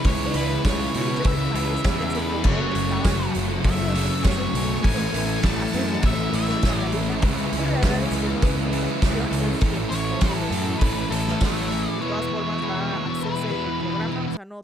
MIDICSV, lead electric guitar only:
0, 0, Header, 1, 2, 480
1, 0, Start_track
1, 0, Key_signature, 3, "major"
1, 0, Tempo, 598802
1, 33, Time_signature, 4, 2, 24, 8
1, 11518, End_track
2, 0, Start_track
2, 0, Title_t, "Lead electric guitar"
2, 0, Program_c, 0, 29
2, 49, Note_on_c, 0, 73, 99
2, 285, Note_off_c, 0, 73, 0
2, 289, Note_on_c, 0, 71, 82
2, 519, Note_off_c, 0, 71, 0
2, 523, Note_on_c, 0, 73, 93
2, 763, Note_off_c, 0, 73, 0
2, 773, Note_on_c, 0, 73, 95
2, 1012, Note_off_c, 0, 73, 0
2, 1015, Note_on_c, 0, 76, 113
2, 1734, Note_on_c, 0, 71, 71
2, 1749, Note_off_c, 0, 76, 0
2, 1974, Note_off_c, 0, 71, 0
2, 1985, Note_on_c, 0, 73, 90
2, 2661, Note_off_c, 0, 73, 0
2, 2938, Note_on_c, 0, 76, 97
2, 3400, Note_off_c, 0, 76, 0
2, 3403, Note_on_c, 0, 73, 86
2, 3872, Note_on_c, 0, 80, 110
2, 3895, Note_off_c, 0, 73, 0
2, 4369, Note_off_c, 0, 80, 0
2, 4373, Note_on_c, 0, 81, 108
2, 4855, Note_on_c, 0, 76, 92
2, 4858, Note_off_c, 0, 81, 0
2, 5083, Note_off_c, 0, 76, 0
2, 5092, Note_on_c, 0, 76, 92
2, 5429, Note_off_c, 0, 76, 0
2, 5429, Note_on_c, 0, 74, 92
2, 5531, Note_off_c, 0, 74, 0
2, 7934, Note_on_c, 0, 73, 114
2, 8173, Note_on_c, 0, 69, 92
2, 8188, Note_off_c, 0, 73, 0
2, 8644, Note_off_c, 0, 69, 0
2, 8647, Note_on_c, 0, 71, 91
2, 8879, Note_off_c, 0, 71, 0
2, 8899, Note_on_c, 0, 69, 76
2, 9167, Note_on_c, 0, 76, 102
2, 9351, Note_off_c, 0, 69, 0
2, 9536, Note_off_c, 0, 76, 0
2, 9536, Note_on_c, 0, 74, 102
2, 9632, Note_on_c, 0, 73, 106
2, 9651, Note_off_c, 0, 74, 0
2, 10610, Note_off_c, 0, 73, 0
2, 10613, Note_on_c, 0, 71, 75
2, 11292, Note_off_c, 0, 71, 0
2, 11518, End_track
0, 0, End_of_file